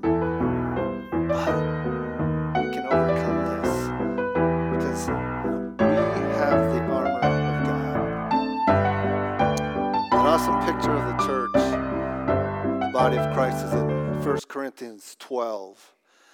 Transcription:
X:1
M:2/4
L:1/16
Q:1/4=83
K:G
V:1 name="Upright piano"
[EA] B3 c3 d | [AB^d]6 f2 | [GBe] d3 c3 B | [EGB]6 z2 |
[GA^c] d3 [Ace]3 =f | [cdf]6 a2 | [GBe] f3 [Bdg]3 a | [dgb]6 d'2 |
[Gd] _e3 [Gc=e]3 f | [Bdg] e3 [FAd] c2 A |]
V:2 name="Upright piano" clef=bass
[E,,E,]2 [B,,,B,,]2 [G,B,E]2 [E,,E,]2 | [^D,,^D,]2 [A,B,F]2 [D,,D,]2 [A,B,F]2 | [E,,E,]2 [G,B,E]2 [B,,,B,,]2 [G,B,E]2 | [E,,E,]2 [G,B,E]2 [B,,,B,,]2 [G,B,E]2 |
[A,,,A,,]2 [G,^CE]2 [E,,E,]2 [G,CE]2 | [D,,D,]2 [A,CD]2 [A,,,A,,]2 [A,CD]2 | [G,,,G,,]2 [G,B,D]2 [D,,D,]2 [G,B,D]2 | [B,,,B,,]2 [G,D]2 [B,,,B,,]2 [G,D]2 |
[C,,C,]2 [G,CE]2 [G,,,G,,]2 [G,CE]2 | [D,,D,]2 [G,B,D]2 [D,,D,]2 [F,A,D]2 |]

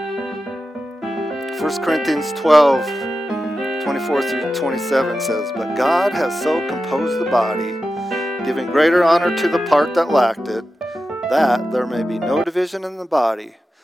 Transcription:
X:1
M:4/4
L:1/8
Q:1/4=212
K:G
V:1 name="Grand piano"
[G,Gg] [B,Bd] [G,Gg] [B,Bd]2 [B,Bd]2 [G,Gg] | [K:C] [G,Gg] [Cce]2 [G,Gg]2 [Cce] [Cce] [G,Gg]- | [G,Gg] [_B,_Bd]2 [G,Gg]2 [B,Bc]2 [_A,_A_a] | [_A,_A_a] [Cc_e]2 [A,Aa]2 [Cce] [Ce] [F,Ff]- |
[F,Ff] [A,Ac]2 [F,Ff]2 [B,Bd]2 [G,Gg] | [G,Gg] [Cce]2 [G,Gg]2 [Cce] [Cce] [^F,^F^f]- | [^F,^F^f] [A,AB]2 [F,Ff]2 [A,AB]2 [G,Gg] | [G,Gg] [B,Bd]2 [G,Gg]2 [B,Bd] [B,Bd] [F,Ff]- |
[F,Ff] [A,Ac]2 [F,Ff]2 [B,Bd]2 [G,Gg] | [K:G] z4 d F A e- | e4 z2 [=Fcd=f] [Gdeg] |]
V:2 name="Grand piano"
z8 | [K:C] z8 | z8 | z8 |
z8 | z8 | z8 | z8 |
z8 | [K:G] z [G,B,F] z6 | [F,A,E]4 [=F,A,_E]3 z |]
V:3 name="Alto saxophone"
G6 z E- | [K:C] E G2 F2 G2 A- | A _B2 c G3 _E- | _E G2 F2 G2 B- |
B A2 c d3 E- | E G2 F2 G2 A- | A B2 c A3 z | z G2 F E4 |
F G2 _A G2 z2 | [K:G] z8 | z8 |]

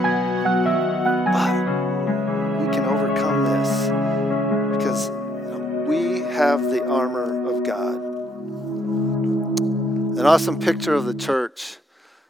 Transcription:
X:1
M:4/4
L:1/8
Q:1/4=148
K:C#m
V:1 name="Synth bell"
[gg']2 [ff'] [ee']2 [ff'] [gg']2 | z8 | z8 | z8 |
z8 | z8 | z8 |]
V:2 name="Analog synth pad"
[B,Ff]8 | [CGe]8- | [CGe]8 | [B,Fd]8- |
[B,Fd]8 | [C,G,E]8- | [C,G,E]8 |]
V:3 name="Harp" clef=bass
[B,,F,B,B]2 F, D,2 B, F, B | C,2 G, E,2 C G, c | C,2 G, E,2 C G, c | z8 |
z8 | z8 | z8 |]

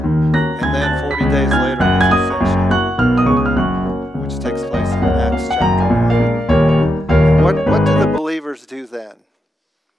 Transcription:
X:1
M:4/4
L:1/16
Q:"Swing" 1/4=205
K:F#
V:1 name="Grand piano"
z4 [af'a']4 [gg']2 [=af'=a']4 [bb']2 | z4 [ge'g']4 [ff']2 [gg']2 [dd']2 [cac']2- | [cac']4 [fc'f']4 [ee']2 [dd']2 c' d' [ee']2 | [fc'f']12 [Ad]2 c2 |
d2 e2 [Acf]4 e2 f2 a2 [=deg]2- | [=deg]2 [Ade]6 [=GAc]2 c2 z4 | [Ace]4 [=GAd]2 c2 [D^GB]2 c2 [GBd]2 B2 |]
V:2 name="Grand piano"
[D,,D,]4 [A,CF]4 [=D,,=D,]4 [=C=DF]4 | [C,,C,]4 [B,DE]4 [F,,,F,,]4 [A,CF]4 | [F,,,F,,]4 [A,=EF]4 [B,,,B,,B,DA]4 [C,,C,B,DG]4 | [F,,,F,,]4 [A,CF]4 [C,,C,]4 [A,CF]4 |
[F,,,F,,]4 [C,,,C,,]4 [A,CF]4 [F,,,F,,]4 | [A,,,A,,]4 [G,A,=D]4 [^D,,,D,,]4 [=G,A,^D]4 | [D,,,D,,]4 [=G,CD]4 [^G,,,G,,]4 [^G,B,D]4 |]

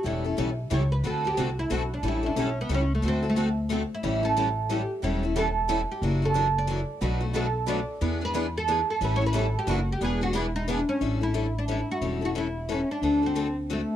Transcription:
X:1
M:3/4
L:1/8
Q:"Swing" 1/4=181
K:Amix
V:1 name="Oud"
E z3 c B | A G F E F D | E D C B, C A, | =C A, z3 E- |
E A3 G z | E2 A3 G | z A2 d3 | B z A2 d2- |
d B z A ^G A | (3B c B A G F G | ^G F E ^D [B,=D] C- | C E2 D E F- |
F F E2 C D- | D =C2 z A,2 |]
V:2 name="Steel-string acoustic guitar"
[E,G,CEA] [CEA] [E,G,CEA] z [E,G,CEA] z | [D,A,=CFA] [CFA] [D,A,CFA] z [D,A,CFA] z | [E,G,CEA] [CEA] [E,G,CEA] z [E,G,CEA] z | [D,A,=CFA] [CFA] [D,A,CFA] z [D,A,CFA] z |
[E,G,CEA] [CEA] [E,G,CEA] z [E,G,CEA] z | [E,G,CEA] [CEA] [E,G,CEA] z [E,G,CEA] z | [E,^A,DF] [A,DF] [E,A,DF] z [E,A,DF] z | [B,,F,A,DF] [A,DF] [B,,F,A,DF] z [B,,F,A,DF] z |
[E,B,D^G] [B,DG] [E,B,DG] z [E,B,DG] z | [E,G,CEA] [CEA] [E,G,CEA] z [E,^A,DF] z | [E,B,D^G] [B,DG] [E,B,DG] z [E,B,DG] z | [E,G,CEA] [CEA] [E,G,CEA] z [E,G,CEA] z |
[E,G,CEA] [CEA] [E,G,CEA] z [E,G,CEA] z | [D,A,=CFA] [CFA] [D,A,CFA] z [D,A,CFA] z |]
V:3 name="Steel-string acoustic guitar"
[E,G,CEA] z [E,G,CEA] z [E,G,CEA] z | [D,A,=CFA] z [D,A,CFA] z [D,A,CFA] z | [E,G,CEA] z [E,G,CEA] z [E,G,CEA] z | [D,A,=CFA] z [D,A,CFA] z [D,A,CFA] z |
[E,G,CEA] z [E,G,CEA] z [E,G,CEA] z | [E,G,CEA] z [E,G,CEA] z [E,G,CEA] z | [F,DE^A] z [F,DEA] z [F,DEA] z | [B,,F,A,DFB] z [B,,F,A,DFB] z [B,,F,A,DFB] z |
[E,B,D^GB] z [E,B,DGB] z [E,B,DGB] z | [E,G,CEA] z [E,G,CEA] z [F,DE^A] z | [E,B,D^GB] z [E,B,DGB] z [E,B,DGB] z | z6 |
z6 | z6 |]
V:4 name="Upright bass" clef=bass
E,,,2 B,,,2 C,,2 | D,,2 =C,,2 B,,,2 | A,,,2 B,,,2 C,,2 | D,,6 |
A,,,6 | E,,,6 | F,,,6 | B,,,6 |
E,,6 | A,,,4 F,,,2 | E,,,6 | A,,,6 |
E,,,6 | D,,6 |]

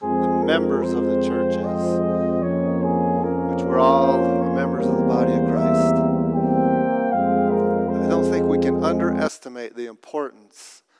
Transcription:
X:1
M:3/4
L:1/8
Q:1/4=77
K:Fm
V:1 name="Cornet"
A B c2 e2 | d A B2 c d | B c =e z g2 | f B c2 z2 |]
V:2 name="French horn section"
C2 C4 | D2 D4 | C2 C2 C2 | C2 C4 |]
V:3 name="Trombone section"
A,2 A,4 | B,2 B,4 | B,2 B,2 B,2 | A,2 A,4 |]
V:4 name="Euphonium" clef=bass
F,2 F,4 | F,2 F,4 | G,2 G,2 G, z | A,2 A,4 |]
V:5 name="Tuba" clef=bass
F,,6- | F,,6 | =E,,4- E,, z | F,,6 |]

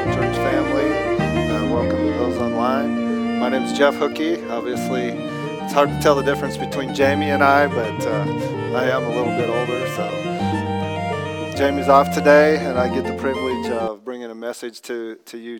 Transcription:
X:1
M:4/4
L:1/16
Q:1/4=104
K:Bb
V:1 name="Violin"
d8 e4 c4 | d12- d2 z2 | f3 e d e g f _g =g a g a g e _g | g2 g e f d e c d B c A B c d e |
f e d e d f e f g a g e f d e2 | f8 g b a b c' b a g |]
V:2 name="Violin"
d4 d4 e4 e4 | d4 d2 f2 g2 f2 d2 c2 | d4 B4 A4 A4- | A4 B8 d4 |
c8 B8 | d4 c2 d2 e2 f2 e2 f2 |]
V:3 name="Grand piano"
B,,, F B d B A B F E,, E B E F,, E A F | B,, D B F B A B D F, D B F B A B D | B,, D B D B A B D D,, D c A c B c D | G,, D B G B A B D D, D B G B A B D |
A,, F c F c B c F G,, E B e B A B E | F,, F B d B A B F F,, F A c A G A F |]
V:4 name="Cello" clef=bass
F G F E D E G F G F E C D E D C | B,12- B,2 z2 | F,3 E, D, E, G, F, _G, =G, A, G, A, G, E, _G, | G,2 G, E, F, D, E, C, D, B,, C, A,, B,, C, D, E, |
F, E, D, E, D, F, E, F, G, A, G, E, F, D, E,2 | F,8 G, B, A, B, C B, A, G, |]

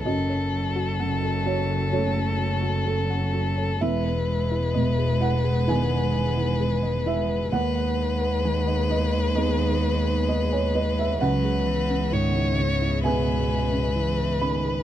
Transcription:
X:1
M:4/4
L:1/16
Q:1/4=65
K:E
V:1 name="Violin"
A16 | B16 | B16 | B4 c4 B8 |]
V:2 name="Felt piano"
d6 c2 c4 A4 | e6 f2 g6 e2 | f6 d2 d4 d c d e | f8 g6 b2 |]
V:3 name="Felt piano"
F,,4 C,4 [A,CA]8 | E,,4 B,,4 [D,B,G]8 | D,,4 D,4 [B,DG]8 | C,,4 G,,4 [B,Ge]8 |]
V:4 name="Synth pluck"
F c z F f A F A F z2 F A f F c | E B z E d G E G E z2 E G d E B | B f z B g d B d B z2 B d g B f | C G z C B E C E C z2 C E B C G |]
V:5 name="String section"
[CFA]16 | [B,GB]16 | [B,GB]16 | [B,Ge]16 |]
V:6 name="Cello" clef=bass
F,16 | G,16 | G,16 | F,2 E,2 D,2 C,2 B,,4 E,2 D,2 |]
V:7 name="Double bass" clef=bass
F,,,16 | E,,,16 | D,,16 | C,,16 |]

